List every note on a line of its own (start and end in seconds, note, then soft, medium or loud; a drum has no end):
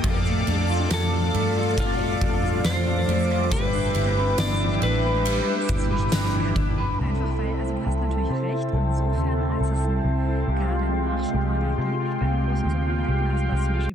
0.00 0.42 F2 loud
0.00 0.13 D#3 medium
0.00 0.13 A#3 medium
0.00 0.13 D#4 medium
0.00 0.13 G4 medium
0.00 3.48 A4 medium
0.00 3.48 D5 medium
0.00 3.48 F5 medium
0.00 6.95 D6 loud
0.00 kick loud
0.00 ride medium
0.04 1.77 F2 medium
0.26 1.33 A3 medium
0.47 0.86 F2 medium
0.47 1.12 D4 medium
0.47 ride soft
0.70 1.55 F4 medium
0.90 1.29 F2 loud
0.90 2.63 F3 medium
0.90 1.82 A4 medium
0.90 snare loud
0.90 ride medium
0.90 tambourine medium
1.13 2.21 D4 medium
1.34 1.92 G2 medium
1.34 1.98 A3 medium
1.34 ride soft
1.56 2.42 F4 medium
1.78 3.61 F2 medium
1.78 2.68 F4 medium
1.78 kick medium
1.78 ride medium
2.00 3.07 A3 medium
2.21 2.60 F2 loud
2.21 2.86 D4 medium
2.21 kick loud
2.21 ride soft
2.43 3.28 F4 medium
2.64 3.03 F2 medium
2.64 3.51 F3 medium
2.64 3.52 C5 loud
2.64 snare loud
2.64 ride medium
2.64 tambourine medium
2.86 3.73 D4 medium
3.08 3.53 F2 loud
3.08 3.60 A3 medium
3.08 ride soft
3.30 3.60 F4 medium
3.51 3.90 G1 loud
3.51 5.25 G3 medium
3.51 6.96 B4 medium
3.51 4.39 B4 loud
3.51 6.96 E5 medium
3.51 6.96 G5 medium
3.51 kick loud
3.51 ride medium
3.73 4.37 D4 medium
3.95 4.33 G1 loud
3.95 4.60 E4 medium
3.95 ride soft
4.17 5.03 B4 medium
4.38 4.77 G1 loud
4.38 4.81 D4 medium
4.38 4.83 D5 loud
4.38 snare loud
4.38 ride medium
4.38 tambourine medium
4.60 5.68 E4 medium
4.82 5.39 A1 medium
4.82 5.46 D4 medium
4.82 6.53 B4 medium
4.82 ride soft
5.04 5.90 B4 medium
5.25 7.89 G3 medium
5.25 ride medium
5.47 6.11 D4 medium
5.69 6.08 G1 medium
5.69 6.34 E4 medium
5.69 kick loud
5.69 ride soft
5.91 6.77 B4 medium
6.12 6.51 G1 medium
6.12 6.54 D4 medium
6.12 snare loud
6.12 ride medium
6.12 tambourine medium
6.34 7.21 E4 medium
6.56 6.94 G1 medium
6.56 7.08 D4 medium
6.56 kick medium
6.56 ride soft
6.78 7.00 B4 medium
6.99 7.76 C2 medium
6.99 8.72 C3 medium
6.99 10.44 A4 medium
6.99 7.85 A4 medium
6.99 10.44 E5 medium
6.99 13.89 G5 medium
6.99 13.89 C6 medium
7.21 7.63 E4 soft
7.43 8.29 C4 medium
7.65 8.07 E4 soft
7.86 8.25 C2 medium
7.86 8.73 A4 medium
8.08 8.50 E4 soft
8.30 8.68 C3 medium
8.30 9.16 C4 medium
8.51 8.94 E4 soft
8.73 9.17 C2 medium
8.73 10.46 C3 medium
8.73 9.59 A4 medium
8.95 9.37 E4 soft
9.17 9.55 D2 medium
9.17 10.03 C4 medium
9.38 9.81 E4 medium
9.60 9.99 C2 medium
9.60 10.47 A4 medium
9.82 10.25 E4 soft
10.04 10.42 C2 medium
10.04 10.90 C4 soft
10.26 10.56 E4 soft
10.47 11.24 C2 medium
10.47 12.20 C3 medium
10.47 13.89 G#3 medium
10.47 11.34 G4 medium
10.47 13.89 F5 medium
10.69 11.12 F4 soft
10.91 11.77 G#3 soft
11.13 11.56 F4 medium
11.34 11.72 C2 medium
11.34 12.22 G4 medium
11.56 12.00 F4 soft
11.78 12.16 C3 medium
11.78 12.64 G#3 soft
12.00 12.43 F4 soft
12.21 12.60 C2 medium
12.21 13.89 C3 medium
12.21 13.08 G4 medium
12.43 12.86 F4 soft
12.65 13.03 D2 medium
12.65 13.51 G#3 medium
12.87 13.30 F4 medium
13.08 13.47 C2 medium
13.08 13.89 G4 medium
13.30 13.73 F4 soft
13.52 13.89 C2 medium
13.52 13.89 G#3 soft
13.74 13.89 F4 soft